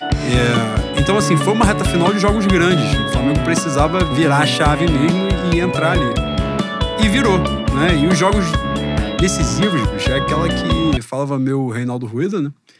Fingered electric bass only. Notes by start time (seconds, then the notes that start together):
0.12 D3
0.34 C#3
1.07 C#3
1.19 D3
1.40 C#3
1.63 D3
1.85 C#3
2.60 C#3
2.70 D3
2.93 C#3
3.14 C#3
3.35 B2
4.11 B2
4.22 C#3
4.44 B2
4.65 C#3
4.88 B2
5.63 B2
5.73 C#3
5.95 B2
6.17 D2
6.37 C#2
7.13 C#2
7.24 D2
7.45 C#2
7.67 D2
7.89 C#2
8.64 C#2
8.74 D2
8.98 G#2
9.19 C#2
9.40 B1
10.16 B1
10.26 C#2
10.48 B1
10.71 D2
10.92 C#2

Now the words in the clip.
É, então, assim, foi uma reta final de jogos grandes. O Flamengo precisava virar a chave mesmo e, e entrar ali. E virou, né? E os jogos decisivos, bicho, é aquela que falava meu Reinaldo Rueda, né?